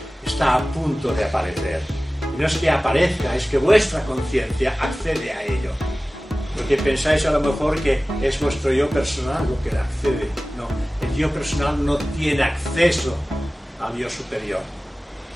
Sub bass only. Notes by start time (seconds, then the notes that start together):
0.26 G#1
0.59 C#2
1.09 D2
1.57 D2
1.89 C#2
2.39 D2
2.87 C#2
3.20 A1
3.70 G#1
4.18 A1
4.50 G#1
5.00 F#1
5.48 B1
5.81 E1
6.31 F#1
6.78 F#1
7.11 E1
7.61 F#1
8.09 E1
8.42 D2
8.92 C#2
9.39 D2
9.72 B1
10.22 A1
10.70 G#1
11.02 C#2
11.52 D2
12.00 D2
12.33 C#2
12.83 D2
13.31 C#2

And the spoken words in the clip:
Está a punto de aparecer. Y no es que aparezca, es que vuestra conciencia accede a ello. Porque pensáis a lo mejor que es vuestro yo personal lo que accede. No, el yo personal no tiene acceso al yo superior.